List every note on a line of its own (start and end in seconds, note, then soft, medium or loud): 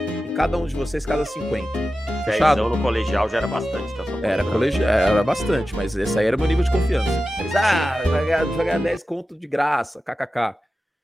0.00 0.20 F2 medium
0.00 0.29 D#5 medium
0.07 0.18 F3 medium
0.07 0.19 C4 medium
0.07 0.19 D#4 medium
0.07 0.19 G#4 loud
0.27 0.39 C4 medium
0.27 0.39 D#4 medium
0.27 0.40 G#4 medium
0.40 1.20 F1 medium
0.40 0.61 F3 medium
0.40 0.61 C4 medium
0.40 0.61 D#4 medium
0.40 0.61 G#4 medium
0.74 0.85 F3 medium
0.74 0.85 C4 medium
0.74 0.85 D#4 medium
0.74 0.85 G#4 medium
1.07 1.18 F3 medium
1.07 1.18 C4 medium
1.07 1.18 D#4 medium
1.07 1.18 G#4 medium
1.07 1.29 F5 medium
1.27 1.41 C5 medium
1.39 2.20 C#2 medium
1.39 1.61 C#3 medium
1.39 1.61 G#3 medium
1.39 1.61 C4 medium
1.39 1.61 F4 medium
1.39 1.61 G#4 medium
1.39 1.61 C#5 medium
1.60 1.75 C5 medium
1.74 1.85 C#3 medium
1.74 1.85 G#3 medium
1.74 1.85 C4 medium
1.74 1.85 F4 medium
1.74 1.85 G#4 medium
1.74 1.94 D#5 medium
1.94 2.09 E5 medium
2.07 2.18 C#3 medium
2.07 2.18 G#3 medium
2.07 2.19 C4 loud
2.07 2.19 F4 medium
2.07 2.19 G#4 loud
2.07 2.31 F5 medium
2.29 2.43 D#5 medium
2.39 3.19 C#2 medium
2.39 2.61 C#3 medium
2.39 2.61 F3 medium
2.39 2.61 G#3 medium
2.39 2.61 C#4 medium
2.39 2.61 F4 medium
2.39 2.61 A#4 medium
2.39 2.61 C#5 medium
2.62 2.77 F4 medium
2.73 2.84 C#3 medium
2.73 2.84 F3 medium
2.73 2.84 G#3 medium
2.73 2.84 C#4 medium
2.73 2.84 F4 medium
2.73 2.97 G#4 medium
2.73 2.84 A#4 medium
2.95 3.10 C5 medium
3.07 3.18 C#3 medium
3.07 3.18 F3 medium
3.07 3.18 G#3 medium
3.07 3.18 C#4 medium
3.07 3.18 F4 medium
3.07 3.18 A#4 loud
3.07 3.27 C#5 medium
3.28 3.42 D#5 medium
3.39 4.19 C2 medium
3.39 3.61 C3 medium
3.39 3.61 G3 medium
3.39 3.61 A#3 medium
3.39 3.61 E4 medium
3.39 3.61 G4 medium
3.39 3.61 E5 medium
3.62 3.77 C#5 medium
3.73 3.84 C3 medium
3.73 3.84 G3 medium
3.73 3.84 A#3 medium
3.73 3.84 E4 medium
3.73 3.84 G4 medium
3.73 3.97 C5 medium
3.96 4.09 B4 medium
4.06 4.17 C3 medium
4.06 4.17 G3 medium
4.06 4.18 A#3 medium
4.06 4.18 E4 medium
4.06 4.18 G4 medium
4.06 4.26 A#4 medium
4.27 4.42 B4 medium
4.39 4.66 F2 medium
4.39 4.60 F3 medium
4.39 4.60 C4 medium
4.39 4.60 D#4 medium
4.39 4.61 G#4 medium
4.39 4.62 C5 medium
4.60 4.76 C#5 medium
4.72 5.00 C#2 medium
4.72 4.84 F3 medium
4.72 4.84 C4 medium
4.72 4.84 D#4 medium
4.72 4.84 G#4 medium
4.72 4.94 D#5 medium
4.95 5.09 F5 loud
5.05 5.34 C2 medium
5.05 5.17 F3 medium
5.05 5.17 C4 medium
5.05 5.17 D#4 loud
5.05 5.18 G#4 loud
5.05 5.26 D#5 medium
5.27 5.58 C5 medium
5.38 5.65 A#1 medium
5.38 5.60 F3 medium
5.38 5.60 G#3 medium
5.38 5.60 C#4 medium
5.38 5.60 F4 medium
5.38 5.60 A#4 medium
5.72 6.00 G#1 medium
5.72 5.84 F3 medium
5.72 5.84 G#3 medium
5.72 5.84 C#4 medium
5.72 5.84 F4 medium
5.72 5.84 A#4 medium
6.05 6.33 A#1 medium
6.05 6.16 F3 loud
6.05 6.17 G#3 medium
6.05 6.17 C#4 medium
6.05 6.17 F4 medium
6.05 6.17 A#4 loud
6.38 7.18 C2 medium
6.38 6.59 C3 medium
6.38 6.59 F3 medium
6.38 6.60 A#3 medium
6.38 6.59 F4 medium
6.38 6.60 G4 medium
6.38 6.59 G5 medium
6.61 6.77 F5 medium
6.72 6.83 C3 medium
6.72 6.83 F3 medium
6.72 6.84 A#3 medium
6.72 6.84 F4 medium
6.72 6.84 G4 medium
6.72 6.94 E5 medium
6.95 7.09 G5 loud
7.05 7.16 C3 medium
7.05 7.16 F3 medium
7.05 7.17 A#3 medium
7.05 7.17 F4 loud
7.05 7.17 G4 loud
7.05 7.28 F5 medium
7.27 7.41 G5 loud
7.37 7.91 F2 medium
7.37 7.59 F3 medium
7.37 7.59 C4 medium
7.37 7.59 D#4 medium
7.37 7.60 G#4 medium
7.37 7.53 G#5 medium
7.51 7.64 A#5 loud
7.62 7.74 G#5 medium
7.71 7.83 F3 medium
7.71 7.83 C4 medium
7.71 7.83 D#4 medium
7.71 7.83 G#4 medium
7.71 7.92 G5 medium
7.93 8.08 D#5 medium
8.04 8.31 E2 medium
8.04 8.16 E3 medium
8.04 8.16 B3 medium
8.04 8.16 D4 loud
8.04 8.16 G#4 medium
8.04 8.16 B4 loud
8.04 8.29 D5 medium
8.27 8.40 B4 medium
8.37 8.97 A1 medium
8.37 8.59 E3 medium
8.37 8.59 G3 medium
8.37 8.59 C4 medium
8.37 8.59 E4 medium
8.37 8.59 A4 medium
8.37 8.61 C5 medium
8.59 8.74 A4 medium
8.70 8.82 E3 medium
8.70 8.82 G3 medium
8.70 8.82 C4 medium
8.70 8.82 E4 medium
8.70 8.93 G#4 medium
8.70 8.82 A4 medium
8.91 8.97 C4 soft
8.91 8.97 E4 soft
8.91 8.97 G4 medium
8.91 8.97 A4 soft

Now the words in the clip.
e cada um de vocês casa 50. Fechado? Dezão no colegial já era bastante, tá? Só era, colegial, era bastante, mas esse aí era meu nível de confiança. Eles, ah, vai ganhar, vai ganhar 10 conto de graça, kkk.